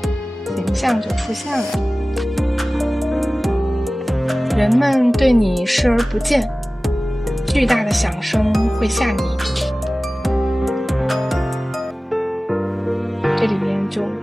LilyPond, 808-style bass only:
\new Staff \with { instrumentName = "808-style bass" } { \clef bass \time 4/4 \key c \minor \tempo 4 = 141 r1 | c,4. c,2~ c,8 | c,4 r8 c4 c4 r8 | f,,4 r8 f,,2~ f,,8 |
f,,4. f,,8 r8 c,8 r8 f,8 | c,4. c,2~ c,8 | c,4 r8 c4 c4 r8 | }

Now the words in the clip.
形象就出现了。人们对你视而不见，巨大的响声会吓你一跳。这里面就